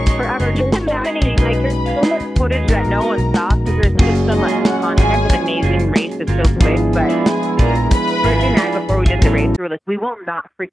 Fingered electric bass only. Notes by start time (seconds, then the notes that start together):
Already playing: A#1
0.40 F#1
0.73 G#1
1.21 A#1
1.38 B1
2.20 muted fingered electric bass stroke
2.36 D#2
2.68 G#1
2.85 A#1
3.18 B1
3.51 A#1
3.67 E1
3.83 F1
3.99 F#1
4.98 G#1
5.63 F#1
6.28 G1
6.60 G#1
7.59 A#1
8.24 G#1
8.89 G#1
9.22 A1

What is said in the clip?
forever. Just there's so imagining many like there's so much footage that no one saw because there's just so much content and amazing race is so quick but brittany and i before we did the race we were like we will not freak